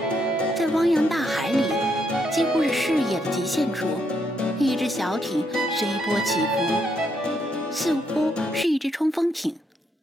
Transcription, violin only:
0.01 E4
1.26 C#5
1.43 C#5
1.71 G#5
2.12 F#5
2.25 D#5
2.29 E5
2.42 D#5
2.59 C#5
5.54 B5
5.71 G#5
5.99 B5
6.28 A5
6.56 G#5
6.86 F#5
6.98 E5
7.14 D5

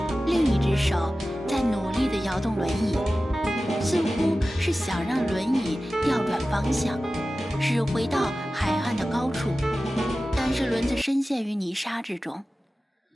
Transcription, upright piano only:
0.09 F3 A#3 C4 C#4 G#4
0.47 F3 A#3 C4 C#4 G4
1.45 G#3 C4 D#4 G4 G#4
2.57 G3 G#3 C4 D#4 G#4
2.93 G3 G#3 C4 D#4 G#4
3.67 G3 G#3 C4 D#4 G#4
5.16 F3 G#3 A#3 D#4 G4
6.02 D#3 A3 B3 C#4 F#4
6.64 D#3 A3 B3 C#4 G#4
8.12 D#3 G#3 C4 C#4 F4
8.98 E3 A#3 C4 D4 A4
10.46 F#3 B3 C#4 D#4 A#4

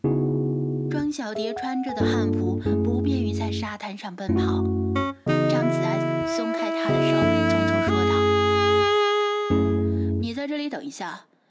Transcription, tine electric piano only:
0.04 C#3 B3 D#4 E4 F#4 G#4
1.35 G#4 E5
1.56 F#5
1.89 B4 G#5
2.00 G2 A#3 D4 F4 A4
2.65 F#2 G#3 C#4 E4 G#4
2.72 A3
4.28 F#2 A3 C#4 E4 F4
4.36 F#4
5.27 C#3 E3 B3 F#4 G#4 D#5
6.89 C#3 B3 E4 F#4 G#4 D#5
7.21 G2 F3 A#3 D4 A4
7.86 F#2 A3 C#4 E4 G#4
9.50 F#2 A3 C#4 E4 G#4

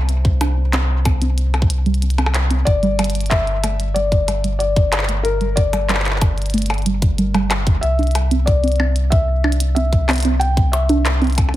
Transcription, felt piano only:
Already playing: C5
2.65 D5
3.30 E5
3.94 D5
4.59 D5
5.23 A#4
5.56 D5
7.81 E5
8.46 D5
9.10 E5
9.75 E5
10.40 G5
10.72 E5

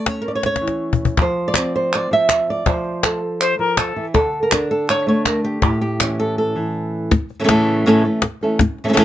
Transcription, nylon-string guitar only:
Already playing: A3
0.06 C#4 C#5
0.22 A#4
0.28 D5
0.35 C#5
0.46 C#5
0.61 E3
1.18 F3 C5
1.48 D5
1.56 C4
1.76 C5
1.95 D5
2.11 F3 E5
2.50 D5
2.67 F3 C5
3.05 A4
3.59 F3
3.78 F3
3.96 E3
4.14 D3 A4
4.43 A#4
4.52 D4
4.71 A4
4.90 C#5
5.07 A3 C#5
5.26 A#4
5.44 G4
5.62 A2 G4
5.81 G4
6.01 E3 C#4
6.20 A4
6.38 A4
6.56 E3
7.11 muted nylon-string guitar stroke
7.40 C#3 E3 A3 C#4 A4
7.44 C#3 E3 A3 C#4 A4
7.48 A2 C#3 E3 A3 C#4 A4
7.86 A2 C#3 E3 A3 C#4 A4
8.05 E3 A3 C#4 A4
8.23 muted nylon-string guitar stroke
8.43 E3 A3 C#4 A4
8.61 muted nylon-string guitar stroke
8.84 C#3 E3 A3 C#4 A4
8.88 C#3 E3 A3 C#4 A4
8.93 C#3 E3 A3 C#4 A4
8.97 A2 C#3 E3 A3 C#4 A4

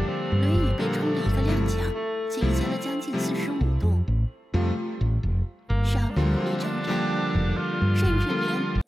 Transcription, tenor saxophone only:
0.08 C4
0.79 A#3
1.02 A3
1.95 A3
2.42 C4
5.70 A#3
6.10 D4
6.17 C4
6.63 D4
7.57 F4

